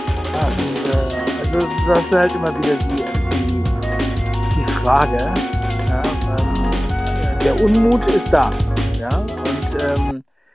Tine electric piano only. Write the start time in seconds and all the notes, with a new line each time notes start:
Already playing: B3 D#4 F#4 G#4 C#5
0.15 B3 D#4 F#4 G#4
0.57 B3 D#4 F#4 B4
0.74 B3 D#4 F#4 G#4
0.91 A#3 C4 F4 F#4
1.17 A#3 C4 F4 F#4
1.52 A#3 C4 F4 F#4
1.84 A#3 C4
1.88 F4 F#4
2.27 A#3 C4 F4 F#4
2.54 A#3 C4 F4 F#4
2.88 A#3 C4 F4 F#4
3.20 A#3 C4
3.25 F4 F#4
3.64 A#3 C4 F4 F#4
3.90 A#3 C4 F4 F#4
4.24 A#3 C4 F4 F#4
4.56 A#3 C4
4.61 F4 F#4
5.00 A#3 C4 F4 F#4
5.26 A#3 C4 F4 F#4
5.61 A#3 C4 F4 F#4
6.03 A#3 C4 F4 F#4
6.20 A#3 C4 F4 F#4
6.37 A#3 C#4 F4 G#4
6.63 A#3 C#4 F4 G#4
6.97 F3 A#3 C#4 G#4
7.29 A#3 C#4
7.34 F4 C#5
7.73 A#3 C#4 F4 G#4
7.99 A#3 C#4 F4 G#4
8.33 A#3 C#4 F4 G#4
8.67 A#3 C#4 F4 C#5
9.10 B3 D#4 F#4 G#4
9.36 B3 D#4 F#4 G#4
9.70 B3 D#4 F#4 G#4
10.02 B3 D#4
10.07 F#4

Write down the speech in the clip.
ja, sind, äh, also das ist halt immer wieder die, die, die Frage. Ja, ähm, äh, der Unmut ist da. Ja, und ähm,